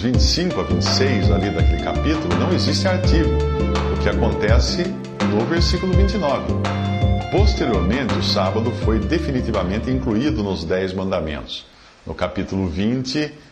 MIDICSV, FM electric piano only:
0, 0, Header, 1, 2, 480
1, 0, Start_track
1, 0, Key_signature, -1, "minor"
1, 0, Tempo, 722892
1, 96, Time_signature, 4, 2, 24, 8
1, 8481, End_track
2, 0, Start_track
2, 0, Title_t, "FM electric piano"
2, 0, Program_c, 0, 5
2, 90, Note_on_c, 0, 57, 81
2, 93, Note_on_c, 0, 62, 77
2, 96, Note_on_c, 0, 65, 74
2, 98, Note_on_c, 0, 67, 74
2, 100, Note_on_c, 0, 72, 91
2, 191, Note_off_c, 0, 57, 0
2, 192, Note_off_c, 0, 62, 0
2, 194, Note_off_c, 0, 65, 0
2, 195, Note_off_c, 0, 67, 0
2, 196, Note_off_c, 0, 72, 0
2, 462, Note_on_c, 0, 57, 96
2, 465, Note_on_c, 0, 62, 92
2, 468, Note_on_c, 0, 65, 88
2, 470, Note_on_c, 0, 67, 88
2, 472, Note_on_c, 0, 72, 101
2, 787, Note_off_c, 0, 57, 0
2, 789, Note_off_c, 0, 62, 0
2, 790, Note_off_c, 0, 65, 0
2, 791, Note_off_c, 0, 67, 0
2, 792, Note_off_c, 0, 72, 0
2, 811, Note_on_c, 0, 57, 87
2, 813, Note_on_c, 0, 62, 83
2, 816, Note_on_c, 0, 65, 81
2, 819, Note_on_c, 0, 67, 80
2, 821, Note_on_c, 0, 72, 94
2, 911, Note_off_c, 0, 57, 0
2, 913, Note_off_c, 0, 62, 0
2, 914, Note_off_c, 0, 65, 0
2, 915, Note_off_c, 0, 67, 0
2, 916, Note_off_c, 0, 72, 0
2, 1181, Note_on_c, 0, 57, 74
2, 1183, Note_on_c, 0, 62, 66
2, 1186, Note_on_c, 0, 65, 68
2, 1189, Note_on_c, 0, 67, 70
2, 1191, Note_on_c, 0, 76, 83
2, 1319, Note_off_c, 0, 57, 0
2, 1320, Note_off_c, 0, 62, 0
2, 1321, Note_off_c, 0, 65, 0
2, 1323, Note_off_c, 0, 67, 0
2, 1323, Note_off_c, 0, 76, 0
2, 1531, Note_on_c, 0, 57, 84
2, 1533, Note_on_c, 0, 62, 77
2, 1536, Note_on_c, 0, 65, 76
2, 1537, Note_on_c, 0, 67, 78
2, 1541, Note_on_c, 0, 72, 93
2, 1987, Note_off_c, 0, 57, 0
2, 1989, Note_off_c, 0, 62, 0
2, 1990, Note_off_c, 0, 65, 0
2, 1991, Note_off_c, 0, 67, 0
2, 1992, Note_off_c, 0, 72, 0
2, 2011, Note_on_c, 0, 55, 85
2, 2013, Note_on_c, 0, 62, 72
2, 2016, Note_on_c, 0, 64, 75
2, 2019, Note_on_c, 0, 65, 79
2, 2021, Note_on_c, 0, 72, 92
2, 2111, Note_off_c, 0, 55, 0
2, 2113, Note_off_c, 0, 62, 0
2, 2114, Note_off_c, 0, 64, 0
2, 2115, Note_off_c, 0, 65, 0
2, 2117, Note_off_c, 0, 72, 0
2, 2384, Note_on_c, 0, 55, 99
2, 2386, Note_on_c, 0, 62, 90
2, 2388, Note_on_c, 0, 64, 93
2, 2390, Note_on_c, 0, 65, 87
2, 2393, Note_on_c, 0, 72, 109
2, 2708, Note_off_c, 0, 55, 0
2, 2709, Note_off_c, 0, 62, 0
2, 2710, Note_off_c, 0, 64, 0
2, 2711, Note_off_c, 0, 65, 0
2, 2713, Note_off_c, 0, 72, 0
2, 2732, Note_on_c, 0, 55, 87
2, 2735, Note_on_c, 0, 62, 84
2, 2738, Note_on_c, 0, 64, 78
2, 2740, Note_on_c, 0, 65, 76
2, 2743, Note_on_c, 0, 72, 95
2, 2832, Note_off_c, 0, 55, 0
2, 2834, Note_off_c, 0, 62, 0
2, 2835, Note_off_c, 0, 64, 0
2, 2836, Note_off_c, 0, 65, 0
2, 2838, Note_off_c, 0, 72, 0
2, 3104, Note_on_c, 0, 55, 76
2, 3107, Note_on_c, 0, 62, 67
2, 3109, Note_on_c, 0, 64, 69
2, 3112, Note_on_c, 0, 65, 67
2, 3114, Note_on_c, 0, 76, 83
2, 3240, Note_off_c, 0, 55, 0
2, 3242, Note_off_c, 0, 62, 0
2, 3243, Note_off_c, 0, 64, 0
2, 3244, Note_off_c, 0, 65, 0
2, 3245, Note_off_c, 0, 76, 0
2, 3453, Note_on_c, 0, 55, 85
2, 3455, Note_on_c, 0, 62, 72
2, 3459, Note_on_c, 0, 64, 77
2, 3460, Note_on_c, 0, 65, 77
2, 3463, Note_on_c, 0, 72, 93
2, 3909, Note_off_c, 0, 55, 0
2, 3910, Note_off_c, 0, 62, 0
2, 3911, Note_off_c, 0, 64, 0
2, 3912, Note_off_c, 0, 65, 0
2, 3913, Note_off_c, 0, 72, 0
2, 3934, Note_on_c, 0, 57, 83
2, 3935, Note_on_c, 0, 62, 81
2, 3938, Note_on_c, 0, 65, 77
2, 3940, Note_on_c, 0, 67, 75
2, 3943, Note_on_c, 0, 72, 88
2, 4033, Note_off_c, 0, 57, 0
2, 4034, Note_off_c, 0, 62, 0
2, 4035, Note_off_c, 0, 65, 0
2, 4036, Note_off_c, 0, 67, 0
2, 4037, Note_off_c, 0, 72, 0
2, 4304, Note_on_c, 0, 57, 98
2, 4306, Note_on_c, 0, 62, 91
2, 4309, Note_on_c, 0, 65, 88
2, 4311, Note_on_c, 0, 67, 88
2, 4314, Note_on_c, 0, 72, 108
2, 4628, Note_off_c, 0, 57, 0
2, 4629, Note_off_c, 0, 62, 0
2, 4631, Note_off_c, 0, 65, 0
2, 4632, Note_off_c, 0, 67, 0
2, 4633, Note_off_c, 0, 72, 0
2, 4653, Note_on_c, 0, 57, 87
2, 4656, Note_on_c, 0, 62, 77
2, 4658, Note_on_c, 0, 65, 77
2, 4660, Note_on_c, 0, 67, 79
2, 4662, Note_on_c, 0, 72, 94
2, 4752, Note_off_c, 0, 57, 0
2, 4754, Note_off_c, 0, 62, 0
2, 4755, Note_off_c, 0, 65, 0
2, 4756, Note_off_c, 0, 67, 0
2, 4757, Note_off_c, 0, 72, 0
2, 5025, Note_on_c, 0, 57, 75
2, 5027, Note_on_c, 0, 62, 69
2, 5030, Note_on_c, 0, 65, 65
2, 5032, Note_on_c, 0, 67, 70
2, 5035, Note_on_c, 0, 76, 83
2, 5161, Note_off_c, 0, 57, 0
2, 5162, Note_off_c, 0, 62, 0
2, 5163, Note_off_c, 0, 65, 0
2, 5164, Note_off_c, 0, 67, 0
2, 5166, Note_off_c, 0, 76, 0
2, 5373, Note_on_c, 0, 57, 88
2, 5376, Note_on_c, 0, 62, 80
2, 5378, Note_on_c, 0, 65, 78
2, 5380, Note_on_c, 0, 67, 79
2, 5383, Note_on_c, 0, 72, 96
2, 5829, Note_off_c, 0, 57, 0
2, 5830, Note_off_c, 0, 62, 0
2, 5831, Note_off_c, 0, 65, 0
2, 5832, Note_off_c, 0, 67, 0
2, 5833, Note_off_c, 0, 72, 0
2, 5852, Note_on_c, 0, 55, 82
2, 5854, Note_on_c, 0, 62, 75
2, 5857, Note_on_c, 0, 64, 82
2, 5859, Note_on_c, 0, 65, 76
2, 5862, Note_on_c, 0, 72, 91
2, 5952, Note_off_c, 0, 55, 0
2, 5953, Note_off_c, 0, 62, 0
2, 5954, Note_off_c, 0, 64, 0
2, 5955, Note_off_c, 0, 65, 0
2, 5957, Note_off_c, 0, 72, 0
2, 6223, Note_on_c, 0, 55, 96
2, 6225, Note_on_c, 0, 62, 89
2, 6228, Note_on_c, 0, 64, 92
2, 6231, Note_on_c, 0, 65, 92
2, 6233, Note_on_c, 0, 72, 113
2, 6548, Note_off_c, 0, 55, 0
2, 6549, Note_off_c, 0, 62, 0
2, 6550, Note_off_c, 0, 64, 0
2, 6552, Note_off_c, 0, 65, 0
2, 6553, Note_off_c, 0, 72, 0
2, 6574, Note_on_c, 0, 55, 89
2, 6576, Note_on_c, 0, 62, 84
2, 6578, Note_on_c, 0, 64, 85
2, 6581, Note_on_c, 0, 65, 85
2, 6583, Note_on_c, 0, 72, 99
2, 6673, Note_off_c, 0, 55, 0
2, 6674, Note_off_c, 0, 62, 0
2, 6675, Note_off_c, 0, 64, 0
2, 6676, Note_off_c, 0, 65, 0
2, 6678, Note_off_c, 0, 72, 0
2, 6944, Note_on_c, 0, 55, 75
2, 6946, Note_on_c, 0, 62, 69
2, 6949, Note_on_c, 0, 64, 66
2, 6952, Note_on_c, 0, 65, 70
2, 6954, Note_on_c, 0, 76, 87
2, 7033, Note_off_c, 0, 55, 0
2, 7034, Note_off_c, 0, 62, 0
2, 7035, Note_off_c, 0, 64, 0
2, 7037, Note_off_c, 0, 65, 0
2, 7038, Note_off_c, 0, 76, 0
2, 7053, Note_on_c, 0, 55, 80
2, 7057, Note_on_c, 0, 62, 73
2, 7058, Note_on_c, 0, 64, 79
2, 7061, Note_on_c, 0, 65, 78
2, 7063, Note_on_c, 0, 72, 90
2, 7394, Note_off_c, 0, 55, 0
2, 7396, Note_off_c, 0, 62, 0
2, 7397, Note_off_c, 0, 64, 0
2, 7398, Note_off_c, 0, 65, 0
2, 7399, Note_off_c, 0, 72, 0
2, 7424, Note_on_c, 0, 55, 104
2, 7426, Note_on_c, 0, 62, 90
2, 7429, Note_on_c, 0, 64, 86
2, 7432, Note_on_c, 0, 65, 89
2, 7434, Note_on_c, 0, 72, 108
2, 7508, Note_off_c, 0, 55, 0
2, 7509, Note_off_c, 0, 62, 0
2, 7511, Note_off_c, 0, 64, 0
2, 7512, Note_off_c, 0, 65, 0
2, 7513, Note_off_c, 0, 72, 0
2, 7533, Note_on_c, 0, 55, 77
2, 7535, Note_on_c, 0, 62, 70
2, 7537, Note_on_c, 0, 64, 71
2, 7540, Note_on_c, 0, 65, 71
2, 7543, Note_on_c, 0, 72, 87
2, 7748, Note_off_c, 0, 55, 0
2, 7749, Note_off_c, 0, 62, 0
2, 7751, Note_off_c, 0, 64, 0
2, 7752, Note_off_c, 0, 65, 0
2, 7753, Note_off_c, 0, 72, 0
2, 8481, End_track
0, 0, End_of_file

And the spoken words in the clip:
25 a 26 ali daquele capítulo, não existe artigo, o que acontece no versículo 29. Posteriormente, o sábado foi definitivamente incluído nos Dez Mandamentos. No capítulo 20,